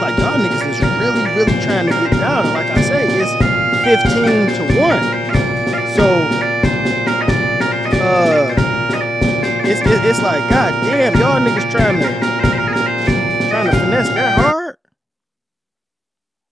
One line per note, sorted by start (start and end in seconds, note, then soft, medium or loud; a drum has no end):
0.00 14.53 A#2 medium
0.00 0.61 A#4 medium
0.07 snare soft
0.18 concert bass drum medium
0.18 snare loud
0.40 snare soft
0.50 snare medium
0.61 0.83 D5 medium
0.72 snare soft
0.82 1.26 A#4 medium
0.82 concert bass drum medium
0.82 snare medium
1.15 snare medium
1.26 1.48 D5 medium
1.47 1.88 C5 medium
1.47 concert bass drum medium
1.47 snare loud
1.69 snare medium
1.88 2.05 A#4 medium
1.88 1.91 D5 medium
1.88 snare medium
2.05 2.12 C5 medium
2.12 2.55 A#4 medium
2.12 concert bass drum medium
2.12 snare loud
2.44 snare medium
2.55 2.77 C5 medium
2.66 snare soft
2.76 3.20 D5 loud
2.76 concert bass drum medium
2.76 snare loud
2.98 snare soft
3.08 snare medium
3.20 3.41 D#5 loud
3.30 snare soft
3.40 3.84 F5 loud
3.40 concert bass drum medium
3.40 snare loud
3.73 snare medium
3.84 4.05 G5 loud
4.05 4.23 F5 loud
4.05 concert bass drum medium
4.05 snare loud
4.24 4.48 D5 medium
4.24 4.27 G5 medium
4.24 snare medium
4.48 4.70 C5 medium
4.48 snare medium
4.70 4.90 D5 loud
4.70 concert bass drum medium
4.70 snare loud
4.90 5.12 A#4 medium
5.02 snare medium
5.12 5.30 C5 medium
5.24 snare soft
5.30 5.34 F5 loud
5.34 5.73 D5 loud
5.34 concert bass drum medium
5.34 snare loud
5.56 snare soft
5.67 snare medium
5.73 5.78 F5 medium
5.78 5.98 D5 medium
5.88 snare soft
5.98 6.42 A#4 loud
5.98 concert bass drum medium
5.98 snare loud
6.31 snare medium
6.42 6.64 D5 medium
6.63 7.07 C5 medium
6.63 concert bass drum medium
6.63 snare loud
6.85 snare medium
7.07 7.21 A#4 medium
7.07 snare medium
7.21 7.28 D#5 medium
7.28 7.61 D5 loud
7.28 concert bass drum medium
7.28 snare loud
7.60 7.72 A#4 medium
7.60 snare medium
7.72 7.86 C5 medium
7.82 7.92 D#5 medium
7.82 snare soft
7.92 8.32 D5 medium
7.92 concert bass drum medium
7.92 snare loud
8.14 snare soft
8.25 snare medium
8.32 8.50 D5 medium
8.32 8.36 F5 medium
8.47 8.57 C5 medium
8.47 snare soft
8.57 8.94 A#4 medium
8.57 concert bass drum medium
8.57 snare medium
8.89 snare medium
8.94 9.00 D#5 medium
9.00 9.43 D5 medium
9.21 concert bass drum medium
9.21 snare loud
9.43 9.60 C5 medium
9.43 snare medium
9.60 9.64 D5 medium
9.64 9.82 C5 medium
9.64 snare medium
9.82 9.86 D5 medium
9.86 10.93 A#4 medium
9.86 concert bass drum medium
9.86 snare loud
10.18 snare medium
10.40 snare soft
10.50 concert bass drum medium
10.50 snare loud
10.72 snare soft
10.82 snare medium
10.93 11.14 D5 medium
11.04 snare soft
11.14 11.57 A#4 loud
11.14 concert bass drum medium
11.14 snare loud
11.47 snare medium
11.57 11.80 D5 medium
11.79 11.90 C5 loud
11.79 concert bass drum medium
11.79 snare loud
11.90 11.94 D5 medium
11.94 12.04 C5 medium
12.01 12.08 A#4 medium
12.01 snare medium
12.07 12.17 C5 medium
12.17 12.22 C5 medium
12.22 12.39 A#4 medium
12.22 snare medium
12.39 12.53 A#4 loud
12.39 12.43 C5 loud
12.44 concert bass drum medium
12.44 snare loud
12.53 12.58 C5 medium
12.58 12.67 A#4 loud
12.68 12.72 G#4 medium
12.72 12.86 A#4 medium
12.72 snare medium
12.86 13.07 C5 medium
12.97 snare soft
13.07 13.51 D5 loud
13.07 concert bass drum medium
13.07 snare loud
13.29 snare soft
13.40 snare medium
13.51 13.66 D#5 loud
13.62 13.72 G5 medium
13.62 snare soft
13.72 14.16 F5 loud
13.72 concert bass drum medium
13.72 snare loud
14.05 snare medium
14.16 14.38 G5 loud
14.37 14.53 F5 loud
14.37 concert bass drum medium
14.37 snare loud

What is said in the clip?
Like y'all niggas is really, really trying to get down. And like I say, it's 15 to 1. So, uh, it's it's like god damn y'all niggas trying to trying to finesse that hard